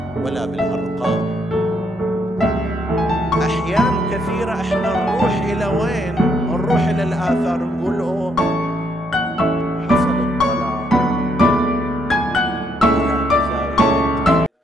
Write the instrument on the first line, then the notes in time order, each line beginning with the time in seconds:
grand piano
Already playing: F#1 F#2 F#5
0.16 C#3 A3 A4
0.58 C#3 A3 A4 E5
1.04 A1 A2 C#5
1.51 F#3 A3 A4
1.99 F#3 A3 A4
2.37 C#1 E5
2.42 C#2
2.89 E3 A3 A4
2.98 G#5
3.09 A5
3.32 E3 A3 A4 C#6
3.76 D1 D2 B5
4.27 F#3 A3 A4
4.71 F#3 A3 A4 D5
4.84 E5
4.95 F#5
5.07 G#5
5.19 C#1 C#2 A5
5.70 E3 A3 A4
6.17 D1 D2 F#3 B3 A4 F#5
6.66 E1
6.70 E2 F#5
7.26 B3 G#4 E5
7.86 B3 G#4
8.37 A1 A3 C#4 E4 C#5 A5 C#6
9.13 F#5 F#6
9.38 A1 A3 C#4 E4 E5 C#6 E6
9.89 D2 F#3 B3 D4 D5 B5 D6
10.40 C#5 C#6
10.91 D2 F#3 B3 D4 B4 F#5 B5
11.39 D2 G#3 B3 E4 D5 B5 D6
12.10 G#5 G#6
12.35 F#5 F#6
12.81 C#2 A3 C#4 E4 E5 C#6 E6
13.30 D5 D6
13.78 C#2 A3 C#4 E4 C#5 A5 C#6
14.26 A1 A3 C4 E4 E5 C6 E6